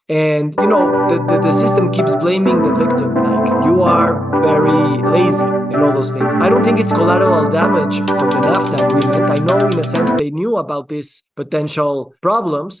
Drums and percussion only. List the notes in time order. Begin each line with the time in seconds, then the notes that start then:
8.08 closed hi-hat
8.20 closed hi-hat
8.31 closed hi-hat
8.43 closed hi-hat
8.55 closed hi-hat
8.66 closed hi-hat
8.78 closed hi-hat
8.90 closed hi-hat
9.02 closed hi-hat
9.13 closed hi-hat
9.37 closed hi-hat
9.48 closed hi-hat
9.60 closed hi-hat
9.72 closed hi-hat
9.84 closed hi-hat
9.95 closed hi-hat
10.07 closed hi-hat